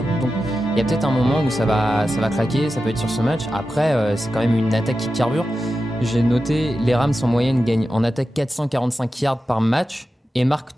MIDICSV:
0, 0, Header, 1, 6, 480
1, 0, Start_track
1, 0, Key_signature, 3, "major"
1, 0, Tempo, 406780
1, 34, Time_signature, 3, 2, 24, 8
1, 1955, Tempo, 433213
1, 3395, Tempo, 495868
1, 9538, End_track
2, 0, Start_track
2, 0, Title_t, "Violin section"
2, 0, Program_c, 0, 48
2, 51, Note_on_c, 0, 71, 42
2, 277, Note_off_c, 0, 71, 0
2, 290, Note_on_c, 0, 71, 43
2, 504, Note_off_c, 0, 71, 0
2, 518, Note_on_c, 0, 71, 47
2, 744, Note_off_c, 0, 71, 0
2, 758, Note_on_c, 0, 71, 45
2, 982, Note_off_c, 0, 71, 0
2, 997, Note_on_c, 0, 71, 47
2, 1225, Note_off_c, 0, 71, 0
2, 1243, Note_on_c, 0, 71, 44
2, 1471, Note_off_c, 0, 71, 0
2, 1471, Note_on_c, 0, 69, 46
2, 1688, Note_off_c, 0, 69, 0
2, 1703, Note_on_c, 0, 69, 48
2, 1947, Note_off_c, 0, 69, 0
2, 1964, Note_on_c, 0, 69, 47
2, 2183, Note_off_c, 0, 69, 0
2, 2197, Note_on_c, 0, 69, 45
2, 2424, Note_off_c, 0, 69, 0
2, 2436, Note_on_c, 0, 69, 43
2, 2660, Note_off_c, 0, 69, 0
2, 2674, Note_on_c, 0, 69, 36
2, 2903, Note_off_c, 0, 69, 0
2, 2915, Note_on_c, 0, 69, 41
2, 3136, Note_off_c, 0, 69, 0
2, 3150, Note_on_c, 0, 69, 36
2, 3393, Note_off_c, 0, 69, 0
2, 3414, Note_on_c, 0, 69, 37
2, 3626, Note_off_c, 0, 69, 0
2, 3645, Note_on_c, 0, 69, 34
2, 3861, Note_off_c, 0, 69, 0
2, 3875, Note_on_c, 0, 69, 34
2, 4101, Note_off_c, 0, 69, 0
2, 4122, Note_on_c, 0, 69, 26
2, 4348, Note_off_c, 0, 69, 0
2, 4359, Note_on_c, 0, 69, 35
2, 7970, Note_off_c, 0, 69, 0
2, 9538, End_track
3, 0, Start_track
3, 0, Title_t, "Violin section"
3, 0, Program_c, 1, 48
3, 40, Note_on_c, 1, 64, 46
3, 271, Note_off_c, 1, 64, 0
3, 287, Note_on_c, 1, 64, 42
3, 506, Note_off_c, 1, 64, 0
3, 520, Note_on_c, 1, 64, 45
3, 732, Note_off_c, 1, 64, 0
3, 746, Note_on_c, 1, 64, 44
3, 981, Note_off_c, 1, 64, 0
3, 997, Note_on_c, 1, 64, 38
3, 1200, Note_off_c, 1, 64, 0
3, 1214, Note_on_c, 1, 64, 46
3, 1455, Note_off_c, 1, 64, 0
3, 1457, Note_on_c, 1, 67, 54
3, 1687, Note_off_c, 1, 67, 0
3, 1701, Note_on_c, 1, 67, 44
3, 1918, Note_off_c, 1, 67, 0
3, 1932, Note_on_c, 1, 67, 42
3, 2173, Note_off_c, 1, 67, 0
3, 2186, Note_on_c, 1, 67, 46
3, 2407, Note_off_c, 1, 67, 0
3, 2420, Note_on_c, 1, 67, 35
3, 2656, Note_off_c, 1, 67, 0
3, 2674, Note_on_c, 1, 67, 40
3, 2903, Note_off_c, 1, 67, 0
3, 2903, Note_on_c, 1, 65, 46
3, 3128, Note_off_c, 1, 65, 0
3, 3142, Note_on_c, 1, 65, 38
3, 3377, Note_off_c, 1, 65, 0
3, 3390, Note_on_c, 1, 65, 40
3, 3606, Note_off_c, 1, 65, 0
3, 3617, Note_on_c, 1, 65, 34
3, 3834, Note_off_c, 1, 65, 0
3, 3846, Note_on_c, 1, 65, 28
3, 4087, Note_off_c, 1, 65, 0
3, 4101, Note_on_c, 1, 65, 26
3, 4338, Note_off_c, 1, 65, 0
3, 4348, Note_on_c, 1, 64, 42
3, 7964, Note_off_c, 1, 64, 0
3, 9538, End_track
4, 0, Start_track
4, 0, Title_t, "Viola section"
4, 0, Program_c, 2, 48
4, 39, Note_on_c, 2, 62, 47
4, 254, Note_off_c, 2, 62, 0
4, 268, Note_on_c, 2, 62, 43
4, 494, Note_off_c, 2, 62, 0
4, 509, Note_on_c, 2, 62, 43
4, 723, Note_off_c, 2, 62, 0
4, 737, Note_on_c, 2, 62, 42
4, 962, Note_off_c, 2, 62, 0
4, 976, Note_on_c, 2, 62, 41
4, 1207, Note_off_c, 2, 62, 0
4, 1221, Note_on_c, 2, 62, 46
4, 1458, Note_on_c, 2, 61, 49
4, 1459, Note_off_c, 2, 62, 0
4, 1682, Note_off_c, 2, 61, 0
4, 1696, Note_on_c, 2, 61, 46
4, 1936, Note_off_c, 2, 61, 0
4, 1950, Note_on_c, 2, 61, 42
4, 2167, Note_off_c, 2, 61, 0
4, 2180, Note_on_c, 2, 61, 42
4, 2407, Note_off_c, 2, 61, 0
4, 2420, Note_on_c, 2, 61, 42
4, 2647, Note_off_c, 2, 61, 0
4, 2660, Note_on_c, 2, 61, 41
4, 2893, Note_on_c, 2, 62, 43
4, 2896, Note_off_c, 2, 61, 0
4, 3132, Note_off_c, 2, 62, 0
4, 3145, Note_on_c, 2, 62, 38
4, 3381, Note_off_c, 2, 62, 0
4, 3395, Note_on_c, 2, 62, 37
4, 3609, Note_off_c, 2, 62, 0
4, 3621, Note_on_c, 2, 62, 33
4, 3841, Note_off_c, 2, 62, 0
4, 3852, Note_on_c, 2, 62, 28
4, 4090, Note_off_c, 2, 62, 0
4, 4103, Note_on_c, 2, 62, 30
4, 4339, Note_off_c, 2, 62, 0
4, 4343, Note_on_c, 2, 61, 36
4, 7962, Note_off_c, 2, 61, 0
4, 9538, End_track
5, 0, Start_track
5, 0, Title_t, "Cello section"
5, 0, Program_c, 3, 48
5, 58, Note_on_c, 3, 52, 60
5, 152, Note_off_c, 3, 52, 0
5, 415, Note_on_c, 3, 54, 59
5, 459, Note_off_c, 3, 54, 0
5, 525, Note_on_c, 3, 56, 58
5, 1217, Note_off_c, 3, 56, 0
5, 1474, Note_on_c, 3, 52, 63
5, 1569, Note_off_c, 3, 52, 0
5, 1846, Note_on_c, 3, 55, 63
5, 1893, Note_off_c, 3, 55, 0
5, 1960, Note_on_c, 3, 54, 60
5, 2302, Note_off_c, 3, 54, 0
5, 2322, Note_on_c, 3, 52, 52
5, 2433, Note_off_c, 3, 52, 0
5, 2434, Note_on_c, 3, 55, 64
5, 2786, Note_off_c, 3, 55, 0
5, 2789, Note_on_c, 3, 52, 52
5, 2836, Note_off_c, 3, 52, 0
5, 2920, Note_on_c, 3, 53, 56
5, 3008, Note_off_c, 3, 53, 0
5, 3283, Note_on_c, 3, 56, 55
5, 3331, Note_off_c, 3, 56, 0
5, 3407, Note_on_c, 3, 57, 47
5, 4087, Note_off_c, 3, 57, 0
5, 4348, Note_on_c, 3, 57, 42
5, 7964, Note_off_c, 3, 57, 0
5, 9538, End_track
6, 0, Start_track
6, 0, Title_t, "Double bass section"
6, 0, Program_c, 4, 48
6, 36, Note_on_c, 4, 33, 59
6, 435, Note_off_c, 4, 33, 0
6, 518, Note_on_c, 4, 33, 60
6, 913, Note_off_c, 4, 33, 0
6, 988, Note_on_c, 4, 33, 64
6, 1388, Note_off_c, 4, 33, 0
6, 1460, Note_on_c, 4, 33, 66
6, 1872, Note_off_c, 4, 33, 0
6, 1958, Note_on_c, 4, 33, 63
6, 2350, Note_off_c, 4, 33, 0
6, 2419, Note_on_c, 4, 33, 56
6, 2821, Note_off_c, 4, 33, 0
6, 2895, Note_on_c, 4, 33, 59
6, 3311, Note_off_c, 4, 33, 0
6, 3391, Note_on_c, 4, 33, 52
6, 3775, Note_off_c, 4, 33, 0
6, 3843, Note_on_c, 4, 33, 40
6, 4255, Note_off_c, 4, 33, 0
6, 4336, Note_on_c, 4, 33, 40
6, 7958, Note_off_c, 4, 33, 0
6, 9538, End_track
0, 0, End_of_file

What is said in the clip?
Donc, il y a peut-être un moment où ça va, ça va craquer. Ça peut être sur ce match. Après, euh, c'est quand même une attaque qui carbure. J'ai noté les Rams en moyenne gagnent en attaque 445 yards par match et marquent